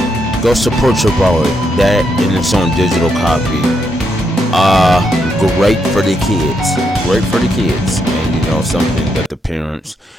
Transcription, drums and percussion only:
0.15 crash
0.33 kick, crash
0.52 kick, crash
0.71 snare
0.90 floor tom
1.07 kick, crash
1.26 kick, crash
1.44 snare, crash
1.63 crash
1.81 kick, crash
1.99 kick, snare, crash
2.18 snare, crash
2.36 crash
2.54 kick, crash
2.72 kick, crash
2.91 snare, crash
3.09 crash
3.27 kick, crash
3.45 kick, crash
3.63 snare, crash
3.82 crash
4.00 kick, crash
4.19 kick, crash
4.37 snare, crash
4.56 crash
4.74 kick, crash
4.93 kick, snare, crash
5.12 snare, crash
5.30 crash
5.48 kick, crash
5.66 kick, crash
5.85 snare, crash
6.03 crash
6.21 kick, crash
6.40 kick, snare, crash
6.58 kick
6.77 snare
6.95 kick, crash
7.04 kick
7.14 kick, crash
7.23 kick
7.33 snare, crash
7.42 kick
7.51 kick, crash
7.60 kick
7.69 kick, crash
7.78 kick
7.88 kick, snare, crash
7.97 kick
8.07 snare, crash
8.24 kick, crash
8.33 kick
8.43 kick, crash
8.52 kick
8.62 crash
8.70 kick
8.80 snare, crash
8.89 kick
8.98 kick, crash
9.07 kick
9.16 kick, crash

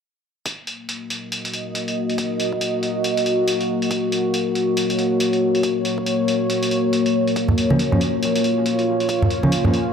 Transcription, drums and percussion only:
0.46 kick, closed hi-hat
0.67 closed hi-hat
0.89 closed hi-hat
1.10 closed hi-hat
1.32 closed hi-hat
1.45 closed hi-hat
1.53 closed hi-hat
1.75 closed hi-hat
1.88 closed hi-hat
2.10 closed hi-hat
2.18 kick, closed hi-hat
2.40 closed hi-hat
2.53 kick
2.61 closed hi-hat
2.83 closed hi-hat
3.04 closed hi-hat
3.17 closed hi-hat
3.26 closed hi-hat
3.48 closed hi-hat
3.61 closed hi-hat
3.82 closed hi-hat
3.91 kick, closed hi-hat
4.12 closed hi-hat
4.34 closed hi-hat
4.55 closed hi-hat
4.77 closed hi-hat
4.90 closed hi-hat
4.99 closed hi-hat
5.20 closed hi-hat
5.33 closed hi-hat
5.55 closed hi-hat
5.63 kick, closed hi-hat
5.85 closed hi-hat
5.98 kick
6.06 closed hi-hat
6.28 closed hi-hat
6.50 closed hi-hat
6.63 closed hi-hat
6.71 closed hi-hat
6.93 closed hi-hat
7.06 closed hi-hat
7.28 closed hi-hat
7.36 kick, closed hi-hat
7.48 low conga
7.58 closed hi-hat
7.70 high conga
7.79 closed hi-hat
7.92 low conga
8.01 closed hi-hat
8.23 closed hi-hat
8.36 closed hi-hat
8.44 closed hi-hat
8.66 closed hi-hat
8.79 closed hi-hat
9.00 closed hi-hat
9.09 kick, closed hi-hat
9.22 low conga
9.30 closed hi-hat
9.43 kick, high conga
9.52 closed hi-hat
9.65 low conga
9.74 closed hi-hat

